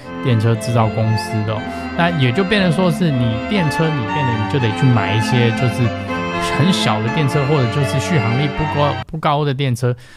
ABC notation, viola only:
X:1
M:3/4
L:1/8
Q:1/4=120
K:F
V:1 name="Viola"
C2 A,2 A,2 | C6 | C2 D4 | C6 |
C F E2 D2 | D4 E2 |]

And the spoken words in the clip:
电车制造公司的。那也就变成说是你电车你变得你就得去买一些就是很小的电车，或者就是续航力不高不高的电车，